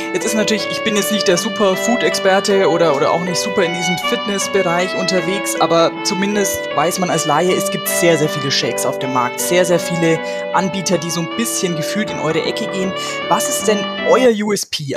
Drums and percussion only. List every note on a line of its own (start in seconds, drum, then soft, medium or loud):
12.07 bodhran medium
12.19 bodhran soft
12.31 bodhran medium
12.45 bodhran medium
12.69 bodhran medium
12.84 bodhran medium
13.07 bodhran medium
13.22 bodhran medium
13.45 bodhran medium
13.60 bodhran medium
13.72 bodhran soft
13.84 bodhran medium
13.98 bodhran medium